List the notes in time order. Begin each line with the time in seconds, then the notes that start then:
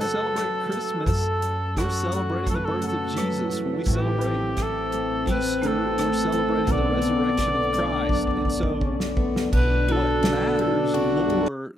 Already playing: F#2 C#3 F#3 A3 C#4 A4 C#5
0.01 F#4 A4, closed hi-hat
0.36 F#3, cross-stick, closed hi-hat
0.72 A3, closed hi-hat
1.06 F#2 A3 A4, kick, closed hi-hat
1.42 C#4, closed hi-hat
1.76 F#3 F#4, kick, cross-stick, closed hi-hat
2.12 A3 F#4, closed hi-hat
2.46 C#3 A3 C#4 A4, kick, closed hi-hat
2.55 B4
2.65 A4
2.82 F#4, closed hi-hat
2.87 A4
3.17 F#3 B4, cross-stick, closed hi-hat
3.40 E4
3.51 A3, closed hi-hat
3.86 A1 A2 E3 A3 C4 E4, kick, closed hi-hat
3.94 G4
4.21 C4, closed hi-hat
4.57 E3, kick, cross-stick, closed hi-hat
4.62 A4
4.92 A3, closed hi-hat
5.27 E2 C4, kick, closed hi-hat
5.31 B4
5.61 A3 E4, closed hi-hat
5.67 A4
5.98 E3, cross-stick, closed hi-hat
6.32 A3, closed hi-hat
6.67 B1 B2 A3 B3, kick, closed hi-hat
6.71 D5
7.02 B3, closed hi-hat
7.37 D3 B3, kick, cross-stick, closed hi-hat
7.74 A3 D4, closed hi-hat
8.09 F#2 B3, kick
8.27 kick
8.45 kick
8.63 kick
8.80 D3 C#4, kick
9.00 snare
9.16 A3 B3, kick
9.36 snare
9.52 B1 B2 D4 B4, kick, crash
9.88 B3 F#4 A4, ride
10.12 A4
10.23 D3 A3, snare, ride
10.58 B3 A4, ride
10.93 D4 F#4, ride
11.27 F#2 G3, ride